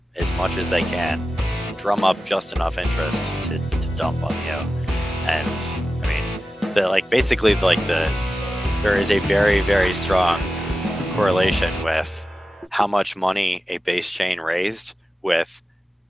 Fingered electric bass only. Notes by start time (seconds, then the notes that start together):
0.22 E1
1.09 E1
1.39 A1
2.55 muted fingered electric bass stroke
2.85 A#1
3.14 G1
3.44 E1
3.72 E1
4.02 E1
4.30 E1
4.59 E1
4.88 E1
5.76 E1
6.05 A1
7.20 muted fingered electric bass stroke
7.49 A#1
7.78 G1
8.07 B1
8.65 E1
9.24 D2
9.53 E1
11.52 E1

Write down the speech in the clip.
as much as they can and drum up just enough interest to to dump on you. And I mean, the like basically like the there is a very very strong correlation with how much money a base chain raised with